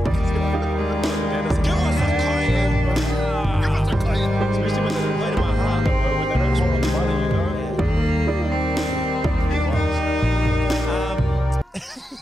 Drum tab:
SD |----o-------o---|----o-------o---|----o-------o---|
FT |o-----o-o--o--o-|o-----o-o--o--o-|o-----o-o--o--o-|
BD |o-----o---------|o-----o-o-------|o-----o---------|